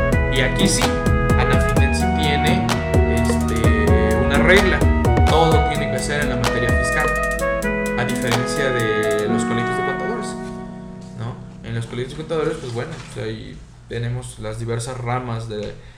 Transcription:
Already playing: 808-style bass E1, harp E3 G#3 B3 E4 E5, analog synth pad E3 B3 G#4 B4
0.12 808-style bass E1, harp G#3, flute B4, kick, closed hi-hat
0.36 harp E3, closed hi-hat
0.59 string section B1 G#2 E3, harp B3, closed hi-hat
0.66 closed hi-hat
0.72 closed hi-hat
0.77 closed hi-hat
0.82 808-style bass E2, harp E3, flute G#4, clap, closed hi-hat
0.95 808-style bass E1
1.06 808-style bass E1, harp E4, kick, closed hi-hat
1.30 808-style bass E1, harp E3, kick, closed hi-hat
1.42 cross-stick
1.53 808-style bass D#1, harp E5, kick, closed hi-hat
1.61 closed hi-hat
1.69 closed hi-hat
1.76 808-style bass D#2, analog synth pad D#3 A#3 F#4 A#4, harp D#3, flute G#5, kick, closed hi-hat
2.00 harp F#3, flute F#5, closed hi-hat
2.23 harp D#3, closed hi-hat
2.47 string section D#2 A#2 F#3, harp A#3, closed hi-hat
2.59 808-style bass A#2
2.70 harp D#3, flute E5, clap, closed hi-hat
2.76 808-style bass D#2
2.94 808-style bass D#2, harp F#4, kick, closed hi-hat
3.17 harp D#3, closed hi-hat
3.25 closed hi-hat
3.30 cross-stick, closed hi-hat
3.41 harp D#5, closed hi-hat
3.48 closed hi-hat
3.56 closed hi-hat
3.64 808-style bass D#2, harp D#3, analog synth pad G#4, flute D#5, kick, closed hi-hat
3.87 808-style bass D#2, harp F#3, flute C#5, kick, closed hi-hat
4.11 harp D#3, closed hi-hat
4.34 string section D#2 A#2 F#3, harp A#3, closed hi-hat
4.58 harp D#3, flute D#5, clap, closed hi-hat
4.81 808-style bass D#2, harp D#4, flute E5, kick, closed hi-hat
5.05 808-style bass A#2, harp D#3, flute F#5, kick, cross-stick, closed hi-hat
5.17 808-style bass D#2, kick, cross-stick
5.28 808-style bass D#3, harp D#5, kick, clap, open hi-hat
5.51 harp E3, flute F#5, kick, closed hi-hat
5.75 harp G#3, flute E5, closed hi-hat
5.98 harp E3, closed hi-hat
6.22 harp B3, closed hi-hat
6.45 harp E3, flute D#5, clap, closed hi-hat
6.69 harp E4, kick, closed hi-hat
6.92 harp E3, closed hi-hat
7.00 closed hi-hat
7.05 cross-stick, closed hi-hat
7.16 harp E5, closed hi-hat
7.23 closed hi-hat
7.31 closed hi-hat
7.39 harp E3, flute C#5, closed hi-hat
7.62 harp G#3, flute B4, closed hi-hat
7.86 harp E3, closed hi-hat
8.09 harp B3, closed hi-hat
8.16 closed hi-hat
8.22 closed hi-hat
8.27 closed hi-hat
8.33 harp E3, flute G#4, clap, closed hi-hat
8.56 harp E4, closed hi-hat
8.80 harp E3, closed hi-hat
9.03 harp E5, closed hi-hat
9.11 closed hi-hat
9.19 harp D#3, closed hi-hat
9.25 harp F#3, flute F#4
9.29 harp A#3 D#4

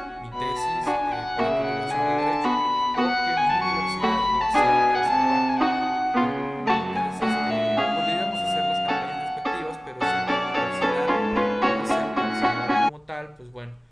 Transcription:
0.34 cello B2, violin B5
0.59 violin A5
0.86 viola D4, violin F#4 G#5
1.12 violin F#5
1.38 cello C#3, viola A#3, violin F#4 E5
1.64 violin F#5
1.90 cello D3, violin G#5
2.18 violin A5
2.44 viola B3, violin F#4 B5
2.97 viola B3, violin F#4 F#5
3.37 violin G#5
3.49 cello F#2, violin A5
3.62 violin C#6
4.02 viola A3, violin F#4 B5
4.41 violin A5
4.54 cello B2, viola D4, violin G#4 G#5
4.95 violin F#5
5.07 cello C3, violin A5
5.48 violin G#5
5.59 viola D#4, violin F#4 F#5
6.14 cello C#3, viola B3, violin F4
6.66 cello F#2, viola A3, violin F#4 A5
6.95 violin G#5
7.21 cello D2, viola A3, violin F#4 F#5
7.50 violin E5
7.77 cello C#2, viola C#4, violin G#4 F5
8.32 cello F#2, violin F5
8.88 viola C#4, violin A4 F#5
9.45 viola C#4, violin A4
10.00 cello F#2, viola C#4, violin A4 F#5
10.28 viola C#4, violin A4 D5
10.54 cello F#2, viola C#4, violin A4 C#5
10.81 viola C#4, violin A4 B4
11.08 cello G#2, viola C#4, violin F4 A4
11.35 viola C#4, violin F4 B4
11.62 cello A2, viola C#4, violin F#4 C#5
11.89 viola C#4, violin F#4 E5
12.16 cello A2, viola C#4, violin F#4 F#5
12.42 viola C#4, violin F#4
12.68 cello A2, viola C#4, violin F#4 G#5

